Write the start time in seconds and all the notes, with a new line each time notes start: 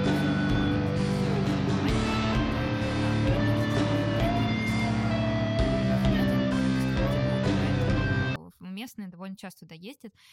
Already playing: G2 D3 G3 B4
0.04 D2, snare, open hi-hat
0.49 G2 D3 G3, kick
0.95 B1 G2 D3 G3, open hi-hat
1.22 snare
1.45 snare
1.67 snare
1.87 D1 D2 A2 D3 A4, kick, crash
2.33 C5, kick
2.81 D1, open hi-hat
3.26 A2 D3 D5, kick
3.30 D2
3.72 A1 D5, open hi-hat
3.77 snare
4.19 D2 A2 D3 F5, kick
4.65 B1 D2 A2 D3, open hi-hat
5.11 E5
5.58 C2 C3 G3 C4, kick, open hi-hat
6.05 D5, kick
6.51 C2 C5, open hi-hat
6.96 C3 G3 C4 D5, kick
7.43 G1 C5, snare, open hi-hat
7.89 C3 G3 C4 C5, kick